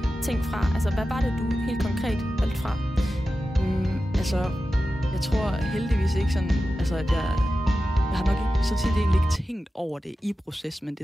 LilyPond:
<<
  \new Staff \with { instrumentName = "Glockenspiel" } { \time 4/4 \key ees \major \tempo 4 = 102 r1 | r1 | r1 | c'''4 bes''2 c'''4 | }
  \new Staff \with { instrumentName = "Mandolin" } { \time 4/4 \key ees \major <bes' ees'' bes''>8 ees''8 bes'8 g''8 bes'8 bes''8 bes'8 ees''8 | c''8 ees''8 c''8 g''8 c''8 c'''8 c''8 ees''8 | bes'8 c''8 bes'8 aes''8 bes'8 bes''8 bes'8 c''8 | bes'8 ees''8 bes'8 g''8 bes'8 bes''8 bes'8 ees''8 | }
  \new Staff \with { instrumentName = "Twelve-string acoustic guitar" } { \time 4/4 \key ees \major r1 | r1 | r1 | <ees bes ees' g'>8 <bes ees' g'>8 <ees bes ees' g'>8 <bes ees' g'>8 <ees bes ees' g'>8 <bes ees' g'>8 <ees bes ees' g'>4 | }
  \new Staff \with { instrumentName = "Steel-string acoustic guitar" } { \time 4/4 \key ees \major << { g'8 g'8 g'8 bes8 g'8 g'4 g'8 | ees'8 ees'8 ees'8 c'8 ees'8 ees'4 ees'8 | ees'8 c'8 ees'8 bes8 c'8 ees'4.~ | ees'1 | } \\ { <ees, ees>4 ees4 bes,4 ees4 | c4 ees4 g,4 ees4 | c4 ees4 c4 c8 d8 | r1 | } >> }
  \new Staff \with { instrumentName = "Upright bass" } { \clef bass \time 4/4 \key ees \major ees,4 ees,8 ees8 bes,,4 g,4 | c,4 c,8 c8 g,4 c,4 | c,4 c,8 c8 ees,4 bes,,4 | ees,4 ees,8 ees8 bes,,4 ees,4 | }
  \new DrumStaff \with { instrumentName = "Drums" } \drummode { \time 4/4 <bd tomfh>8 tomfh8 <bd sn tomfh>8 tomfh8 <bd tomfh>8 tomfh8 <bd sn tomfh>8 tomfh8 | <bd tomfh>8 tomfh8 <bd sn tomfh>8 tomfh8 <bd tomfh>8 tomfh8 <bd sn tomfh>8 tomfh8 | <bd tomfh>8 tomfh8 <bd sn tomfh>8 tomfh8 <bd tomfh>8 tomfh8 <bd sn tomfh>8 tomfh8 | <bd tomfh>8 <bd tomfh>8 <bd sn tomfh>8 <bd tomfh>8 <bd tomfh>8 <bd tomfh>8 <bd sn tomfh>8 <bd tomfh>8 | }
>>